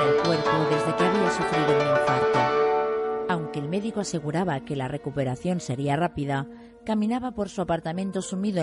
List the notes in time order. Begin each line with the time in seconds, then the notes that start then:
Already playing: B1 A2 D3 A3 D4 F#4
0.06 D4
0.18 A1 A2 G3
0.24 A3
0.33 E4
0.44 A1 E3 A3 C#4 E4 C#5 A5
0.61 C#4
0.72 B1 E2 E4 A4
0.87 A3
0.98 C#2 E3 A3 C#4 E4 C#5 A5
1.14 A3 G4
1.26 D2 D3 D4 F#4
1.41 A3 G4
1.52 D3 A3 D4 F#4 B4 D5 F#5
1.68 A3 C#5
1.80 A1 A2 D4 D5
1.95 D4 F#4
2.07 D3 A3 D4 F#4 D5 F#5
2.22 D4
2.33 D2 D3 A3 D4 F#4 D5 F#5
2.38 F#4 A4